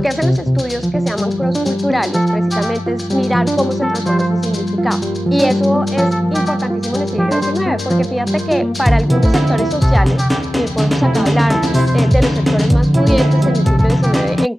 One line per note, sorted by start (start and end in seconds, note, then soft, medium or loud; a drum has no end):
0.00 0.90 D3 medium
0.00 0.90 C4 medium
0.00 8.82 F4 medium
0.11 shaker medium
0.22 0.34 C3 medium
0.22 shaker soft
0.35 shaker soft
0.46 0.58 C3 medium
0.59 shaker medium
0.70 shaker soft
0.83 0.87 F3 medium
0.83 shaker soft
0.94 1.06 F3 medium
0.94 8.82 G3 medium
0.94 8.82 A#4 medium
1.07 shaker medium
1.18 1.41 G3 medium
1.18 shaker soft
1.31 shaker soft
1.42 1.54 F3 medium
1.55 1.62 D4 medium
1.55 shaker medium
1.66 1.89 G3 medium
1.66 shaker soft
1.79 shaker soft
1.90 1.95 C4 medium
2.03 shaker medium
2.14 2.61 F3 medium
2.14 2.23 A4 medium
2.14 shaker soft
2.27 2.34 A4 medium
2.27 shaker soft
2.51 2.58 G4 medium
2.51 shaker medium
2.62 2.70 G4 medium
2.62 shaker soft
2.75 shaker soft
2.86 2.91 F4 medium
2.99 shaker medium
3.10 3.33 G3 medium
3.10 shaker soft
3.23 shaker soft
3.34 3.47 F3 medium
3.47 3.54 D4 medium
3.47 shaker medium
3.58 3.81 G3 medium
3.58 shaker soft
3.71 shaker soft
3.82 3.87 C4 medium
3.82 3.96 A4 medium
3.95 shaker medium
4.06 4.53 F3 loud
4.06 4.14 C5 medium
4.06 shaker soft
4.19 4.26 C5 medium
4.19 shaker soft
4.43 shaker medium
4.54 shaker soft
4.67 shaker soft
4.78 4.83 F4 medium
4.91 shaker medium
5.02 5.25 G3 medium
5.02 shaker soft
5.15 shaker soft
5.26 5.39 F3 medium
5.39 5.46 D4 medium
5.39 shaker medium
5.50 5.73 G3 medium
5.50 shaker soft
5.63 shaker soft
5.74 5.79 C4 medium
5.87 shaker medium
5.98 6.45 F3 medium
5.98 6.06 A4 medium
5.98 shaker soft
6.11 6.18 A4 medium
6.11 shaker soft
6.35 6.42 G4 medium
6.35 shaker medium
6.46 6.55 G4 medium
6.46 shaker soft
6.59 shaker soft
6.70 6.75 F4 medium
6.83 shaker medium
6.94 7.17 G3 medium
6.94 shaker medium
7.07 shaker soft
7.18 7.31 F3 medium
7.18 7.29 G4 medium
7.31 7.38 D4 loud
7.31 7.38 C5 medium
7.31 shaker medium
7.42 7.65 G3 medium
7.42 7.51 C5 medium
7.42 shaker soft
7.55 shaker soft
7.66 7.71 C4 medium
7.79 shaker medium
7.90 8.02 F3 medium
7.90 shaker medium
8.03 shaker soft
8.27 8.37 G3 medium
8.27 shaker medium
8.38 shaker medium
8.51 8.61 F4 medium
8.51 shaker soft
8.62 8.70 A#3 medium
8.75 shaker medium
8.85 14.45 D3 medium
8.85 9.09 D3 medium
8.85 14.45 F3 medium
8.85 14.45 C4 medium
8.85 kick loud
8.85 closed hi-hat medium
8.85 shaker medium
8.99 shaker soft
9.10 9.22 C3 medium
9.10 9.20 F3 medium
9.10 9.20 A3 medium
9.10 9.20 C4 medium
9.10 9.20 E4 medium
9.10 closed hi-hat medium
9.23 9.55 F3 medium
9.23 9.55 A3 medium
9.23 9.30 A3 loud
9.23 9.55 C4 medium
9.23 9.55 E4 loud
9.23 kick medium
9.23 shaker medium
9.34 9.57 D3 medium
9.34 snare loud
9.34 closed hi-hat medium
9.34 shaker medium
9.47 shaker soft
9.58 9.68 F3 medium
9.58 9.63 G3 medium
9.58 9.68 A3 medium
9.58 9.68 C4 medium
9.58 9.68 E4 loud
9.58 closed hi-hat medium
9.71 shaker medium
9.82 10.29 C3 loud
9.82 9.90 A4 medium
9.82 kick loud
9.82 closed hi-hat medium
9.82 shaker medium
9.95 10.02 A4 medium
9.95 kick loud
9.95 shaker soft
10.06 snare medium
10.06 closed hi-hat medium
10.18 10.26 G4 medium
10.18 shaker medium
10.30 10.38 G4 medium
10.30 snare loud
10.30 closed hi-hat medium
10.30 shaker medium
10.43 shaker soft
10.54 10.59 C4 medium
10.54 snare loud
10.54 closed hi-hat medium
10.67 shaker medium
10.78 11.01 D3 medium
10.78 snare soft
10.78 closed hi-hat medium
10.78 shaker medium
10.91 snare loud
10.91 closed hi-hat medium
10.91 shaker soft
11.02 11.14 C3 medium
11.02 11.12 F3 medium
11.02 11.12 A3 medium
11.02 11.12 C4 medium
11.02 11.12 E4 loud
11.15 11.24 F3 medium
11.15 11.22 A3 loud
11.15 11.24 A3 medium
11.15 11.24 C4 medium
11.15 11.24 E4 medium
11.15 snare soft
11.15 closed hi-hat medium
11.15 shaker medium
11.26 11.49 D3 medium
11.26 snare loud
11.26 closed hi-hat medium
11.26 shaker medium
11.39 snare soft
11.39 shaker soft
11.50 11.72 F3 medium
11.50 11.55 G3 medium
11.50 11.71 A3 medium
11.50 11.72 C4 medium
11.50 11.72 E4 medium
11.50 11.64 A4 medium
11.50 snare medium
11.50 closed hi-hat medium
11.63 snare soft
11.63 shaker medium
11.74 12.21 C3 loud
11.74 11.84 F3 medium
11.74 11.84 A3 medium
11.74 11.84 C4 medium
11.74 11.84 E4 loud
11.74 11.83 C5 medium
11.74 open hi-hat medium
11.74 shaker medium
11.87 11.94 C5 medium
11.87 shaker soft
11.98 snare medium
11.98 closed hi-hat medium
12.11 kick medium
12.11 shaker medium
12.22 snare loud
12.22 closed hi-hat medium
12.22 shaker medium
12.35 shaker soft
12.46 12.51 C4 medium
12.46 snare loud
12.46 closed hi-hat medium
12.59 snare soft
12.59 shaker medium
12.70 12.93 D3 medium
12.70 kick loud
12.70 closed hi-hat medium
12.70 shaker medium
12.83 shaker soft
12.94 13.07 C3 medium
12.94 13.04 F3 medium
12.94 13.04 A3 medium
12.94 13.04 C4 medium
12.94 13.04 E4 medium
12.94 closed hi-hat medium
13.07 13.40 F3 loud
13.07 13.14 A3 loud
13.07 13.40 A3 medium
13.07 13.40 C4 medium
13.07 13.40 E4 loud
13.07 kick loud
13.07 shaker medium
13.18 13.41 D3 medium
13.18 snare loud
13.18 closed hi-hat medium
13.18 shaker medium
13.31 shaker soft
13.42 13.52 F3 medium
13.42 13.47 G3 medium
13.42 13.52 A3 medium
13.42 13.52 C4 medium
13.42 13.52 E4 loud
13.42 closed hi-hat medium
13.55 shaker medium
13.66 14.13 C3 loud
13.66 13.74 A4 medium
13.66 kick loud
13.66 closed hi-hat medium
13.66 shaker medium
13.79 13.86 A4 medium
13.79 kick medium
13.79 shaker soft
13.90 snare medium
13.90 closed hi-hat medium
14.03 14.10 G4 medium
14.03 shaker medium
14.14 14.22 G4 medium
14.14 snare loud
14.14 closed hi-hat medium
14.14 shaker medium
14.27 shaker soft
14.38 14.43 C4 medium
14.38 snare soft
14.38 closed hi-hat medium